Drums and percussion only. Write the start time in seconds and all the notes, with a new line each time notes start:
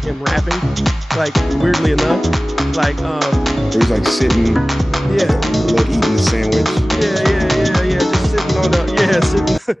0.02 maracas
0.27 kick, clap, maracas
0.37 kick, maracas
0.52 clap, maracas
0.62 mid tom
0.76 maracas
0.86 kick, clap, maracas
1.01 maracas
1.12 clap, mid tom
1.26 maracas
1.36 kick, clap, maracas
1.51 maracas
1.61 mid tom
1.75 clap, maracas
1.85 kick, maracas
1.98 clap, maracas
2.24 maracas
2.34 kick, clap, maracas
2.49 maracas
2.59 clap
2.74 maracas
2.83 kick, clap, mid tom, maracas
2.98 maracas
3.22 clap, maracas
3.32 kick, maracas
3.46 clap, maracas
3.57 mid tom
3.72 maracas
3.82 kick, clap, maracas
3.95 maracas
4.07 clap
4.20 kick, maracas
4.31 kick, clap, maracas
4.45 maracas
4.56 mid tom
4.70 clap, maracas
4.80 kick, maracas
4.94 clap, maracas
5.05 mid tom
5.19 maracas
5.29 kick, muted conga, maracas
5.44 clap, high conga, maracas
5.54 mid tom, open hi-hat
5.68 muted conga, high conga, low conga, maracas
5.78 kick, clap, maracas
5.92 low conga, maracas
6.03 clap, open hi-hat, muted conga
6.18 maracas
6.27 kick, clap, high conga, maracas
6.42 muted conga, maracas
6.52 open hi-hat, high conga
6.67 clap, maracas
6.76 kick, mid tom, maracas
6.91 clap, muted conga, maracas
7.01 open hi-hat, low conga
7.16 maracas
7.26 kick, clap, muted conga, maracas
7.40 high conga, maracas
7.51 clap, mid tom, open hi-hat
7.64 muted conga, high conga, low conga, maracas
7.75 kick, clap, maracas
7.90 low conga, maracas
8.00 open hi-hat, muted conga
8.14 kick, clap, maracas
8.24 kick, maracas
8.38 clap, muted conga, maracas
8.49 mid tom, open hi-hat, low conga
8.63 high conga, maracas
8.73 kick, clap, maracas
8.87 muted conga, maracas
8.98 clap, mid tom, open hi-hat
9.12 high conga, low conga, maracas
9.22 kick, clap, muted conga, maracas
9.37 high conga, maracas
9.47 mid tom, open hi-hat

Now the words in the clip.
him rapping like weirdly enough like um It was like sitting yeah at the overlook eating the sandwich. yeah just yeah yeah yeah just sitting on a yeah sitting